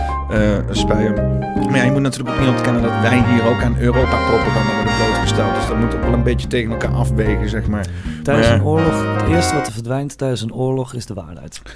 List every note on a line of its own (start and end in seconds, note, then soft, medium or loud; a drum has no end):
0.00 0.35 C#2 medium
0.00 0.10 G5 medium
0.09 0.17 C6 medium
0.36 0.76 A#1 loud
0.75 1.02 F1 medium
0.75 1.53 G3 medium
0.75 1.54 G#3 soft
0.75 1.54 D#4 medium
0.75 1.04 G#5 medium
1.03 1.17 C5 medium
1.03 muted upright bass stroke soft
1.16 1.42 C2 medium
1.16 1.44 D#5 medium
1.42 1.56 G5 medium
1.42 muted upright bass stroke soft
1.56 1.97 A#1 medium
1.56 1.88 G3 medium
1.56 1.88 G#3 soft
1.56 1.88 C4 soft
1.56 1.88 D4 medium
1.56 1.85 G#5 medium
1.84 1.92 D5 medium
2.23 2.75 G3 medium
2.23 2.75 A#3 medium
2.23 2.76 C#4 medium
2.23 2.75 D#4 medium
2.23 2.76 G4 medium
2.23 2.76 A#4 medium
2.23 2.76 D#5 loud
2.38 2.78 A#2 medium
2.38 3.01 G3 loud
2.38 3.01 C#4 loud
2.38 3.01 F4 medium
2.38 3.01 C5 loud
2.79 3.18 G#2 loud
2.79 3.20 A#3 medium
2.79 3.20 C#4 medium
2.79 3.21 F4 medium
2.79 3.20 G4 medium
2.79 3.21 A#4 medium
2.79 3.22 G5 loud
2.83 3.21 C#5 medium
3.20 3.59 G2 medium
3.20 3.62 C#3 loud
3.20 3.62 G3 loud
3.20 3.62 A#3 loud
3.20 3.62 G4 loud
3.20 3.61 C#5 loud
3.20 3.61 F5 loud
3.20 3.62 A#5 loud
3.60 3.99 C2 loud
3.91 4.02 C#3 medium
3.91 4.02 G3 medium
3.91 4.02 A#3 medium
3.91 4.02 G4 medium
3.91 4.02 C#5 medium
3.91 4.01 F5 loud
3.91 4.02 A#5 loud
4.01 4.40 D#2 medium
4.01 4.43 C#3 loud
4.01 4.43 G3 loud
4.01 4.43 C4 loud
4.01 4.42 A#4 loud
4.01 4.42 F5 loud
4.01 4.42 G5 loud
4.01 4.42 C6 loud
4.41 4.66 C2 loud
4.41 4.83 G4 loud
4.41 4.84 C#5 medium
4.41 4.83 F5 loud
4.41 4.83 A#5 loud
4.45 4.83 C#3 medium
4.45 4.83 G3 medium
4.45 4.83 A#3 medium
4.68 muted upright bass stroke soft
4.82 5.21 A#1 loud
4.82 5.21 C#3 loud
4.82 5.21 G3 loud
4.82 5.21 A#3 loud
4.82 5.21 G4 loud
4.82 5.21 C#5 medium
4.82 5.21 F5 loud
4.82 5.21 A#5 loud
5.10 5.20 G3 loud
5.10 5.19 C#4 loud
5.10 5.19 F4 loud
5.10 5.19 C5 loud
5.23 5.47 G#1 loud
5.23 5.63 A#3 medium
5.23 5.65 C#4 medium
5.23 5.65 F4 medium
5.23 5.65 G4 medium
5.23 5.65 A#4 medium
5.23 5.65 G5 loud
5.27 5.65 C#5 medium
5.50 5.59 G3 loud
5.50 5.59 C#4 loud
5.50 5.59 F4 loud
5.50 5.59 C5 loud
5.50 muted upright bass stroke soft
5.63 6.02 A#1 medium
5.63 6.05 G3 medium
5.63 6.04 A#3 medium
5.63 6.04 D#4 medium
5.63 6.05 G4 medium
5.63 6.05 A#4 medium
5.63 6.05 D#5 medium
5.67 6.05 C#4 medium
6.02 6.42 C2 loud
6.02 6.21 G3 loud
6.02 6.21 C#4 loud
6.02 6.21 F4 medium
6.02 6.21 C5 loud
6.44 6.83 C#2 medium
6.69 7.21 G3 loud
6.69 7.22 C#4 medium
6.69 7.21 F4 medium
6.69 7.22 C5 loud
6.84 7.23 C2 loud
7.24 7.64 A#1 medium
7.24 7.43 G#3 medium
7.24 7.43 C#4 medium
7.24 7.43 F4 medium
7.24 7.43 A#4 loud
7.65 8.04 F2 medium
8.05 8.45 D#2 medium
8.33 8.42 G3 loud
8.33 8.43 C#4 medium
8.33 8.42 F4 medium
8.33 8.43 C5 loud
8.45 8.85 G2 loud
8.74 9.24 F#3 medium
8.74 9.24 C4 medium
8.74 9.25 C4 medium
8.74 9.24 D#4 medium
8.74 9.25 F#4 medium
8.74 9.25 A#4 medium
8.74 9.25 D#5 loud
8.87 9.26 G#2 loud
9.15 9.24 A#3 loud
9.15 9.24 F4 medium
9.15 9.24 F#4 medium
9.15 9.24 C5 loud
9.26 9.52 F2 medium
9.26 9.65 C4 medium
9.26 9.66 D#4 medium
9.26 9.65 F#4 medium
9.31 9.67 D#4 medium
9.31 9.67 A#4 medium
9.31 9.67 C5 medium
9.31 9.67 F#5 loud
9.55 muted upright bass stroke soft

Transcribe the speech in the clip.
uh, spuien. Maar ja, je moet natuurlijk ook niet ontkennen dat wij hier ook aan Europa-propaganda worden blootgesteld. Dus dat moet ook wel een beetje tegen elkaar afwegen, zeg maar. Tijdens een oorlog, het eerste wat er verdwijnt tijdens een oorlog is de waarheid.